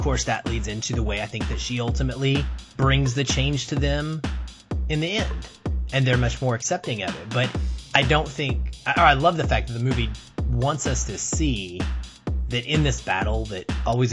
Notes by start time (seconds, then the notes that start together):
0.22 open hi-hat, shaker
0.35 closed hi-hat, shaker
0.46 kick, snare, closed hi-hat
0.70 open hi-hat
0.82 closed hi-hat
0.93 kick, closed hi-hat
1.17 open hi-hat, shaker
1.29 closed hi-hat, shaker
1.41 kick, snare, closed hi-hat
1.53 cross-stick
1.64 open hi-hat
1.77 closed hi-hat
1.88 kick, closed hi-hat
2.11 open hi-hat, shaker
2.23 closed hi-hat, shaker
2.35 kick, snare, closed hi-hat
2.59 open hi-hat
2.71 closed hi-hat
2.82 kick, closed hi-hat
3.06 cross-stick, open hi-hat
3.18 closed hi-hat
3.29 kick, snare, closed hi-hat
3.53 open hi-hat
3.65 closed hi-hat
3.77 kick, closed hi-hat
3.89 shaker
4.00 open hi-hat, shaker
4.13 closed hi-hat, shaker
4.24 kick, snare, closed hi-hat
4.48 open hi-hat
4.60 closed hi-hat
4.71 kick, closed hi-hat
4.84 shaker
4.95 open hi-hat, shaker
5.07 closed hi-hat, shaker
5.18 kick, snare, closed hi-hat
5.31 cross-stick
5.42 open hi-hat
5.54 closed hi-hat, shaker
5.66 kick, closed hi-hat
5.78 shaker
5.89 open hi-hat, shaker
6.02 closed hi-hat, shaker
6.13 kick, snare, closed hi-hat
6.36 open hi-hat, shaker
6.49 closed hi-hat
6.60 closed hi-hat
6.72 shaker
6.84 cross-stick, open hi-hat
6.96 closed hi-hat, shaker
7.08 snare, closed hi-hat
7.31 snare, open hi-hat
7.44 snare, closed hi-hat
7.55 kick, closed hi-hat, crash
7.78 open hi-hat, shaker
7.91 closed hi-hat
8.02 kick, snare, closed hi-hat
8.26 open hi-hat, shaker
8.38 closed hi-hat
8.49 kick, closed hi-hat
8.62 shaker
8.72 open hi-hat, shaker
8.85 closed hi-hat, shaker
8.96 kick, snare, closed hi-hat
9.09 cross-stick
9.20 open hi-hat, shaker
9.33 closed hi-hat, shaker
9.44 kick, closed hi-hat
9.57 shaker
9.67 open hi-hat, shaker
9.80 closed hi-hat, shaker
9.91 kick, snare, closed hi-hat
10.15 open hi-hat, shaker
10.27 closed hi-hat
10.38 kick, closed hi-hat
10.50 shaker
10.62 cross-stick, open hi-hat, shaker
10.74 closed hi-hat, shaker
10.85 kick, snare, closed hi-hat
10.98 shaker
11.09 open hi-hat, shaker
11.21 closed hi-hat, shaker
11.33 kick, closed hi-hat, shaker
11.44 shaker
11.56 open hi-hat, shaker
11.68 closed hi-hat, shaker
11.80 kick, snare, closed hi-hat
12.03 open hi-hat, shaker
12.16 closed hi-hat, shaker
12.27 kick, closed hi-hat, shaker
12.39 shaker
12.51 open hi-hat, shaker
12.63 closed hi-hat, shaker
12.74 kick, snare, closed hi-hat
12.87 cross-stick, shaker
12.98 open hi-hat, shaker
13.10 closed hi-hat, shaker
13.22 kick, closed hi-hat, shaker
13.34 open hi-hat, shaker
13.44 open hi-hat, shaker
13.58 closed hi-hat, shaker
13.69 kick, snare, closed hi-hat
13.81 shaker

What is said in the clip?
course, that leads into the way I think that she ultimately brings the change to them in the end. And they're much more accepting of it. But I don't think, or I love the fact that the movie wants us to see that in this battle that always